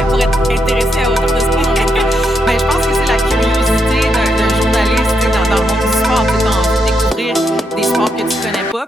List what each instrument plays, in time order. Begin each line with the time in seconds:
Already playing: detuned saw bass E1, string section E3 E4 G4 B4, supersaw synth G4 B4 E5, impact
0.09 cabasa
0.21 closed hi-hat
0.33 closed hi-hat, cabasa, high woodblock
0.45 closed hi-hat, cabasa
0.57 closed hi-hat, cabasa
0.69 closed hi-hat
0.81 closed hi-hat, cabasa
0.93 closed hi-hat, cabasa
1.04 closed hi-hat, cabasa
1.16 closed hi-hat, high woodblock
1.28 closed hi-hat, cabasa
1.40 closed hi-hat, cabasa
1.52 closed hi-hat, cabasa
1.64 closed hi-hat
1.76 closed hi-hat, cabasa
1.88 closed hi-hat, cabasa
2.00 cabasa
2.12 closed hi-hat
2.24 closed hi-hat, cabasa, high woodblock
2.35 closed hi-hat, cabasa
2.47 closed hi-hat, cabasa, high woodblock
2.59 closed hi-hat
2.71 closed hi-hat, cabasa
2.83 closed hi-hat, cabasa
2.95 closed hi-hat, cabasa
3.07 closed hi-hat
3.19 closed hi-hat, cabasa
3.30 detuned saw bass A1, string section A3 C4, supersaw synth A4 C5 E5, closed hi-hat, cabasa
3.43 closed hi-hat, cabasa
3.54 closed hi-hat
3.66 closed hi-hat, cabasa
3.78 closed hi-hat, cabasa
3.90 cabasa
4.02 closed hi-hat
4.14 closed hi-hat, cabasa, high woodblock
4.26 closed hi-hat, cabasa
4.38 closed hi-hat, cabasa
4.50 closed hi-hat
4.62 closed hi-hat, cabasa
4.74 closed hi-hat, cabasa
4.85 closed hi-hat, cabasa
4.97 closed hi-hat, high woodblock
5.09 closed hi-hat, cabasa
5.21 closed hi-hat, cabasa
5.33 closed hi-hat, cabasa
5.45 closed hi-hat
5.57 closed hi-hat, cabasa
5.69 closed hi-hat, cabasa
5.81 cabasa
5.93 closed hi-hat
6.05 closed hi-hat, cabasa, high woodblock
6.16 closed hi-hat, cabasa
6.28 closed hi-hat, cabasa, high woodblock
6.40 closed hi-hat
6.52 closed hi-hat, cabasa
6.64 closed hi-hat, cabasa
6.76 closed hi-hat, cabasa
6.88 closed hi-hat
7.00 closed hi-hat, cabasa
7.11 string section E2 E3 B3 G4, supersaw synth E4 G4 B4, kick, closed hi-hat, riser, cabasa
7.35 supersaw synth E4 G4 E5, open hi-hat, cabasa
7.47 closed hi-hat, cabasa
7.59 kick, closed hi-hat, cabasa
7.71 supersaw synth E4 G4 B4, closed hi-hat
7.83 open hi-hat, cabasa
7.95 closed hi-hat, cabasa, high woodblock
8.06 supersaw synth E4 B4, kick, closed hi-hat, cabasa
8.19 closed hi-hat
8.30 open hi-hat, cabasa
8.42 closed hi-hat, cabasa
8.54 supersaw synth E4 G4 D5, kick, closed hi-hat, cabasa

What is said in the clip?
fait pour être intéressé à autant de sports en même temps? Mais ben, je pense que c'est la curiosité d'un journaliste dans, dans le monde du sport. Tu as envie de découvrir des sports que tu connais pas,